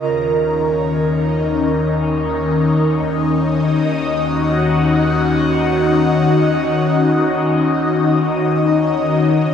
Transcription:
0.00 9.33 D#2 medium
0.00 2.78 A#4 medium
0.04 9.39 D#3 medium
0.32 9.54 C#4 medium
0.74 9.54 D#4 medium
3.28 9.54 D#5 medium
3.97 9.38 F#4 medium
9.38 9.54 C#2 medium
9.38 9.54 C#3 medium

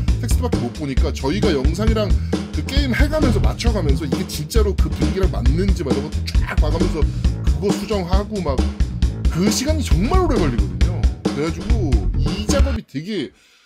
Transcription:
0.08 0.24 A1 loud
0.08 kick medium
0.08 closed hi-hat medium
0.31 0.47 E2 medium
0.31 kick medium
0.31 closed hi-hat medium
0.52 0.69 A2 medium
0.52 snare loud
0.52 closed hi-hat medium
0.75 0.92 E2 medium
0.75 closed hi-hat medium
0.97 1.14 D2 medium
0.97 kick medium
0.97 closed hi-hat medium
1.20 1.28 C#2 medium
1.20 closed hi-hat medium
1.31 1.40 B1 medium
1.42 1.51 D2 medium
1.42 snare loud
1.42 closed hi-hat medium
1.65 1.73 B1 medium
1.65 kick medium
1.65 closed hi-hat medium
1.76 1.84 A#1 medium
1.87 2.12 A1 loud
1.87 kick loud
1.87 closed hi-hat medium
2.10 2.42 E2 medium
2.10 kick medium
2.10 closed hi-hat medium
2.32 snare loud
2.32 closed hi-hat medium
2.53 2.70 E2 medium
2.53 closed hi-hat medium
2.66 snare soft
2.77 2.93 E1 medium
2.77 kick medium
2.77 closed hi-hat medium
2.99 3.08 G#1 medium
2.99 kick medium
2.99 closed hi-hat medium
3.09 3.18 F#1 medium
3.09 snare soft
3.21 3.45 E1 loud
3.21 snare loud
3.21 closed hi-hat medium
3.44 kick medium
3.44 open hi-hat soft
3.55 3.63 G#1 medium
3.66 3.89 A1 loud
3.66 kick medium
3.66 closed hi-hat medium
3.89 4.22 E2 medium
3.89 kick medium
3.89 closed hi-hat medium
4.12 snare loud
4.12 closed hi-hat medium
4.33 4.49 E2 medium
4.33 closed hi-hat medium
4.56 4.72 D2 medium
4.56 kick medium
4.56 closed hi-hat medium
4.78 4.87 F#2 medium
4.78 kick medium
4.78 closed hi-hat medium
4.90 4.98 E2 medium
4.90 snare soft
5.00 5.08 D2 medium
5.00 snare loud
5.00 closed hi-hat medium
5.23 5.31 B1 medium
5.23 kick medium
5.23 closed hi-hat medium
5.34 5.42 A#1 medium
5.45 5.62 A1 medium
5.45 kick loud
5.45 closed hi-hat medium
5.68 6.00 E2 medium
5.68 kick medium
5.68 closed hi-hat medium
5.90 snare loud
5.90 closed hi-hat medium
6.12 6.29 E2 medium
6.12 closed hi-hat medium
6.34 6.43 E1 medium
6.34 kick medium
6.34 closed hi-hat medium
6.47 muted upright bass stroke soft
6.57 6.74 G#1 medium
6.57 kick medium
6.57 closed hi-hat medium
6.69 snare soft
6.80 6.88 F#1 loud
6.80 snare loud
6.80 closed hi-hat medium
7.02 7.10 B1 medium
7.02 kick medium
7.02 open hi-hat soft
7.13 7.21 A#1 medium
7.24 7.40 A1 loud
7.24 kick loud
7.24 closed hi-hat medium
7.47 7.63 E2 medium
7.47 kick medium
7.47 closed hi-hat medium
7.69 snare loud
7.69 closed hi-hat medium
7.81 muted upright bass stroke soft
7.91 8.08 E2 medium
7.91 closed hi-hat medium
8.13 8.29 D2 medium
8.13 kick medium
8.13 closed hi-hat medium
8.35 8.44 F#2 medium
8.35 closed hi-hat medium
8.47 8.55 E2 medium
8.58 8.66 D2 medium
8.58 snare loud
8.58 closed hi-hat medium
8.80 8.88 B1 medium
8.80 kick medium
8.80 closed hi-hat medium
8.90 8.99 A#1 medium
9.02 9.19 A1 loud
9.02 kick loud
9.02 closed hi-hat medium
9.24 9.57 E2 medium
9.24 kick medium
9.24 closed hi-hat medium
9.46 snare loud
9.46 closed hi-hat medium
9.68 9.85 E2 medium
9.68 closed hi-hat medium
9.91 10.08 E1 medium
9.91 kick medium
9.91 closed hi-hat medium
10.03 snare soft
10.13 10.22 G#1 medium
10.13 kick medium
10.13 closed hi-hat medium
10.26 10.33 F#1 medium
10.36 10.45 E1 medium
10.36 snare loud
10.36 closed hi-hat medium
10.58 10.67 B1 medium
10.58 kick medium
10.58 closed hi-hat medium
10.70 10.78 A#1 medium
10.81 10.97 A1 loud
10.81 kick loud
10.81 closed hi-hat medium
11.03 11.36 E2 medium
11.03 kick medium
11.03 closed hi-hat medium
11.25 snare loud
11.25 closed hi-hat medium
11.47 11.64 E2 medium
11.47 closed hi-hat medium
11.59 snare soft
11.70 11.86 E1 medium
11.70 kick medium
11.70 closed hi-hat medium
11.92 12.01 G#1 medium
11.92 kick medium
11.92 closed hi-hat medium
12.03 12.11 F#1 medium
12.14 12.22 E1 medium
12.26 snare medium
12.37 12.45 E2 medium
12.48 12.56 D#2 medium
12.48 snare medium
12.59 12.75 D2 loud
12.59 kick loud
12.59 crash medium

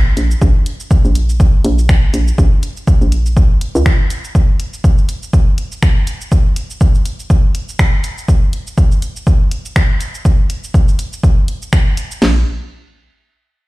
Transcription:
0.00 0.12 A#1 loud
0.17 0.36 A#1 medium
0.17 closed hi-hat medium
0.17 shaker soft
0.31 shaker medium
0.42 0.52 A#1 loud
0.42 kick loud
0.42 shaker soft
0.66 closed hi-hat loud
0.80 shaker soft
0.91 kick loud
0.91 shaker soft
1.05 1.60 A#1 medium
1.05 shaker soft
1.15 closed hi-hat loud
1.15 shaker soft
1.29 shaker soft
1.40 kick loud
1.40 shaker soft
1.64 2.09 A#1 loud
1.64 closed hi-hat medium
1.79 shaker soft
1.89 finger snap loud
1.89 kick loud
1.89 shaker medium
2.14 2.33 A#1 medium
2.14 closed hi-hat medium
2.14 shaker soft
2.28 shaker soft
2.38 2.48 A#1 loud
2.38 kick loud
2.38 shaker soft
2.63 closed hi-hat loud
2.63 shaker soft
2.77 shaker soft
2.87 kick loud
2.87 shaker medium
3.01 3.57 A#1 medium
3.01 shaker soft
3.12 closed hi-hat medium
3.12 shaker soft
3.26 shaker soft
3.37 kick loud
3.37 shaker soft
3.61 closed hi-hat medium
3.75 3.83 C#2 loud
3.75 shaker soft
3.86 finger snap loud
3.86 kick loud
3.86 shaker soft
4.10 closed hi-hat medium
4.10 shaker soft
4.24 shaker soft
4.35 kick loud
4.35 shaker soft
4.60 closed hi-hat loud
4.74 shaker soft
4.84 kick loud
4.84 shaker medium
4.98 shaker soft
5.09 closed hi-hat medium
5.09 shaker soft
5.23 shaker soft
5.33 kick loud
5.33 shaker soft
5.58 closed hi-hat medium
5.72 shaker soft
5.83 finger snap loud
5.83 kick loud
5.83 shaker medium
6.07 closed hi-hat medium
6.07 shaker soft
6.21 shaker soft
6.32 kick loud
6.32 shaker medium
6.56 closed hi-hat medium
6.56 shaker soft
6.70 shaker soft
6.81 kick loud
6.81 shaker medium
6.95 shaker soft
7.06 closed hi-hat medium
7.06 shaker soft
7.20 shaker soft
7.30 kick loud
7.30 shaker soft
7.55 closed hi-hat medium
7.69 shaker soft
7.79 finger snap loud
7.79 kick loud
7.79 shaker medium
8.04 closed hi-hat medium
8.04 shaker soft
8.18 shaker soft
8.28 kick loud
8.28 shaker medium
8.53 closed hi-hat medium
8.67 shaker soft
8.78 kick loud
8.78 shaker medium
8.92 shaker soft
9.02 closed hi-hat medium
9.02 shaker soft
9.16 shaker soft
9.27 kick loud
9.27 shaker medium
9.51 closed hi-hat medium
9.65 shaker soft
9.76 finger snap loud
9.76 kick loud
9.76 shaker medium
10.01 closed hi-hat medium
10.01 shaker soft
10.15 shaker medium
10.25 kick loud
10.25 shaker medium
10.50 closed hi-hat medium
10.50 shaker soft
10.64 shaker soft
10.74 kick loud
10.74 shaker medium
10.88 shaker soft
10.99 closed hi-hat medium
10.99 shaker soft
11.13 shaker soft
11.23 kick loud
11.23 shaker medium
11.48 closed hi-hat medium
11.62 shaker soft
11.73 finger snap loud
11.73 kick loud
11.73 shaker medium
11.97 closed hi-hat medium
11.97 shaker soft
12.11 shaker medium
12.22 12.45 A#1 loud
12.22 snare loud
12.22 crash medium

